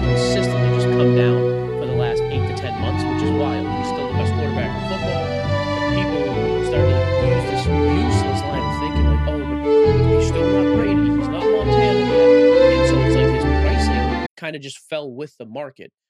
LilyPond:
<<
  \new Staff \with { instrumentName = "Violin section" } { \time 4/4 \key e \minor \tempo 4 = 135 e''4 dis''2 r4 | g''2 a''4 fis''4 | b''4 a''2 g''4 | b''4 a''8 g''8 fis''4 a''4 |
g''4 g''4 b''4 b''4 | \key a \minor r4 b''4 r4 gis''4 | r4 c'''4 r4 b''4 | a''4 a''4 a''2 | }
  \new Staff \with { instrumentName = "Violin section" } { \time 4/4 \key e \minor <fis' b'>4 <fis' b'>4. b'4 a'8~ | a'4 fis'8 g'8 fis'4 a'8 fis'8 | g'4 fis'4 e'8 e''4 d''8~ | d''4. b'8 a'8 b'8 c''4 |
b'8 g'8 a'8 fis'8 g'8 r4. | \key a \minor r4. a'8 gis'8 a'8 b'4 | r4. a'8 gis'4 b'4 | c''4 a'4 g'4. f'8 | }
  \new Staff \with { instrumentName = "Viola section" } { \time 4/4 \key e \minor <b fis'>4 <b fis'>2~ <b fis'>8 r8 | r2 dis'2 | b4 a4 g4 b4 | d'2 fis'4 e'4 |
d'4 d'4 e'4 d'4~ | \key a \minor d'2 e'4 d'4~ | d'4 c'4 b4 d'4 | e'2 d'4 b4 | }
  \new Staff \with { instrumentName = "Cello section" } { \clef bass \time 4/4 \key e \minor b,2.~ b,8 r8 | e,4 g,4 fis,4 fis4 | g,4 fis,4 e,4 fis,4 | g,4 b,4 a,4 fis,4 |
b,4 e4 g4 d4 | \key a \minor d,4 r4 e,4 r4 | a,4 r4 b,4 r4 | c2 d,2 | }
  \new Staff \with { instrumentName = "Double bass section" } { \clef bass \time 4/4 \key e \minor b,,2.~ b,,8 r8 | e,,4 g,,4 fis,,4 fis,4 | g,,4 fis,,4 e,,4 fis,,4 | g,,4 b,,4 a,,4 fis,,4 |
b,,4 e,4 g,4 d,4 | \key a \minor d,4 r4 e,,4 r4 | a,,4 r4 b,,4 r4 | c,2 d,2 | }
>>